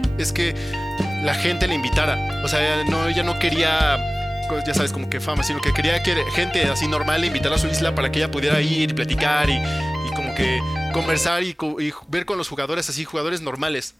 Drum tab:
CC |------------------------|------------------------|x-----------------------|
HH |x---x-x---x-x---x-x---x-|x---x-x---x-x---x-x-----|x---x-x---x-x---x-x---x-|
SD |------o-----------o---o-|------o-----------o---o-|------o-----------o---o-|
FT |------------------------|-----------------------o|------------------------|
BD |o---------o-o-----------|o---------o-o-----------|o---------o-o-----------|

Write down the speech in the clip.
es que la gente le invitara. O sea, no, ella no quería, co- ya sabes, como que fama, sino que quería que gente así normal le invitara a su isla para que ella pudiera ir y platicar y, y como que conversar y, y ver con los jugadores así, jugadores normales.